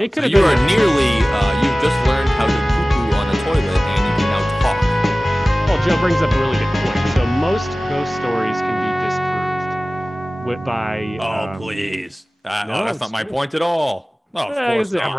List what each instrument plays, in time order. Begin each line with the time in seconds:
0.35 fingered electric bass C#2, overdriven electric guitar C#3 E3 B3 C#4 G#4, clean electric guitar E4 G#4, trumpet B4, kick, closed hi-hat
0.56 overdriven electric guitar B3 C#4 G#4, clean electric guitar F#4 A4, kick, closed hi-hat
0.68 fingered electric bass A1
0.77 fingered electric bass B1, overdriven electric guitar E3 B3 C#4 G#4, clean electric guitar G#4 B4, trumpet C#5, snare, closed hi-hat
0.98 fingered electric bass C#2, closed hi-hat
1.20 clean electric guitar G#4 C#5, trumpet B4, kick, closed hi-hat
1.41 fingered electric bass C#2, overdriven electric guitar B3 C#4 G#4, clean electric guitar G#4 B4, kick, closed hi-hat
1.62 overdriven electric guitar E3 B3 C#4 G#4, clean electric guitar E4 G#4, snare, closed hi-hat
1.84 fingered electric bass B1, overdriven electric guitar B3 C#4 G#4, clean electric guitar E4 G#4, open hi-hat
2.05 fingered electric bass C#2, overdriven electric guitar C#3 E3 B3 C#4 G#4, clean electric guitar E4 G#4, trumpet G#4, kick, closed hi-hat
2.26 overdriven electric guitar B3 C#4 G#4, clean electric guitar F#4 A4, trumpet G#4, kick, closed hi-hat
2.38 fingered electric bass D2
2.47 fingered electric bass C#2, overdriven electric guitar E3 B3 C#4 G#4, clean electric guitar G#4 B4, snare, closed hi-hat
2.69 fingered electric bass C#2, kick, closed hi-hat
2.90 clean electric guitar G#4 C#5, kick, closed hi-hat
3.11 fingered electric bass C#2, overdriven electric guitar B3 C#4 G#4, clean electric guitar G#4 B4, kick, closed hi-hat
3.32 overdriven electric guitar E3 B3 C#4 G#4, clean electric guitar E4 G#4, snare, closed hi-hat
3.53 fingered electric bass F#1, overdriven electric guitar F#3 A3 C#4 G#4, clean electric guitar C#4 G#4, kick, open hi-hat
3.70 trumpet C#5
3.75 overdriven electric guitar F#2 C#3 F#3 A3 C#4 G#4, clean electric guitar C#4 G#4, trumpet B4, kick, closed hi-hat
3.96 overdriven electric guitar F#3 A3 C#4 G#4, clean electric guitar F#4 A4, kick, closed hi-hat
4.08 fingered electric bass A1
4.17 fingered electric bass F#1, overdriven electric guitar F#3 A3 C#4 G#4, clean electric guitar G#4 B4, trumpet C#5, snare, closed hi-hat
4.39 fingered electric bass G#1, snare, closed hi-hat
4.61 clean electric guitar A4 C#5, trumpet B4, kick, closed hi-hat
4.81 fingered electric bass A1, overdriven electric guitar F#3 A3 C#4 G#4, clean electric guitar G#4 B4, kick, closed hi-hat
5.02 overdriven electric guitar F#3 A3 C#4 G#4, clean electric guitar C#4 G#4, snare, closed hi-hat
5.23 fingered electric bass F#1, overdriven electric guitar F#3 A3 C#4 G#4, clean electric guitar E4 G#4, open hi-hat
5.44 fingered electric bass G#1, overdriven electric guitar G#2 D#3 F#3 C4 D#4 G#4, clean electric guitar D#4 G#4, trumpet C5, kick, closed hi-hat
5.66 overdriven electric guitar F#3 C4 D#4 G#4, clean electric guitar F#4 A#4, trumpet C5, kick, closed hi-hat
5.78 fingered electric bass G#1
5.87 fingered electric bass A#1, overdriven electric guitar F#3 C4 D#4 G#4, clean electric guitar G#4 C5, snare, closed hi-hat
6.09 fingered electric bass G#1, closed hi-hat
6.31 clean electric guitar G#4 C#5, kick, snare
6.52 fingered electric bass G#1, overdriven electric guitar F#3 C4 D#4 G#4, clean electric guitar G#4 C5, snare
6.73 overdriven electric guitar F#3 C4 D#4 G#4, clean electric guitar D#4 G#4, snare
6.85 snare
6.95 fingered electric bass F1, overdriven electric guitar F#3 C4 D#4 G#4, clean electric guitar F4 G#4, snare
7.05 snare
7.13 fingered electric bass F#1, overdriven electric guitar F#2 C#3, trumpet F#4, clean electric guitar F#4, kick, floor tom
7.19 overdriven electric guitar F#3 A3
7.23 overdriven electric guitar C#4 G#4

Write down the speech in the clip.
it could So you been- are nearly uh, you've just learned how to poo poo on a toilet and you can now talk. Well, Joe brings up a really good point. So most ghost stories can be disproved by. Oh um, please, Uh, no, oh, that's not my true. point at all. Oh, of course is it- I'm not.